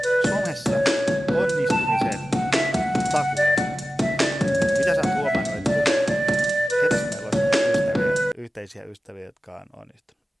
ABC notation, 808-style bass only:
X:1
M:4/4
L:1/16
Q:1/4=144
K:Edor
V:1 name="808-style bass" clef=bass
E,,,2 E,,,4 E,,,4 G,,,2 G,,,4 | F,,,3 F,,,3 F,,,4 C,,2 F,,,4- | F,,,2 F,,,4 F,,,4 F,,2 C,,4 | E,,,3 B,,,2 G,, E,,,4 E,,,2 E,,,4- |
E,,,2 E,,,4 E,,,4 G,,,2 G,,,4 |]